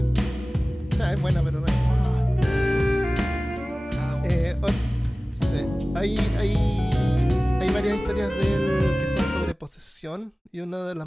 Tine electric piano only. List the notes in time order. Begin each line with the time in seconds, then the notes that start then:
Already playing: A3 D#4 F4 F#4 B4
1.67 C#5 A5
1.90 A4 F#5
2.05 A4 F5
2.27 F#4 D#5
2.41 A#3 D4 F4 A4 C5
2.50 D5
5.40 A3 C#4 E4 F#4 C#5
6.17 G#4 E5
6.55 B4 G#5
6.78 A4 F#5
6.92 A3 C#4 D#4 F#4 B4
8.41 G#3 C#4 D#4 F4 C5